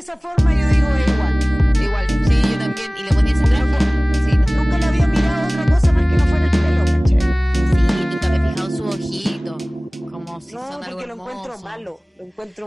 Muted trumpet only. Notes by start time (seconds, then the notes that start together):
0.37 G4
1.75 A4
2.28 G4
3.11 G4
4.46 A4
5.00 G4
5.84 F4
7.20 F#4
7.73 F4